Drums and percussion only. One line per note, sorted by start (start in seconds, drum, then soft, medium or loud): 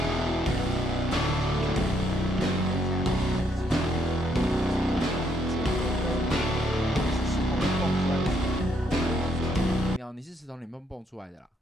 0.46 kick medium
0.46 open hi-hat medium
1.11 snare loud
1.11 open hi-hat medium
1.61 snare soft
1.76 kick loud
1.76 open hi-hat medium
2.41 snare loud
2.41 open hi-hat soft
3.06 kick loud
3.06 open hi-hat medium
3.70 snare loud
3.70 open hi-hat medium
4.36 kick loud
4.36 open hi-hat medium
5.01 snare loud
5.01 open hi-hat soft
5.66 kick loud
5.66 open hi-hat medium
6.30 snare loud
6.30 open hi-hat medium
6.96 kick loud
6.96 open hi-hat medium
7.61 snare medium
7.61 open hi-hat medium
8.26 kick loud
8.26 open hi-hat medium
8.90 snare loud
8.90 open hi-hat medium
9.41 snare soft
9.55 kick loud
9.55 open hi-hat medium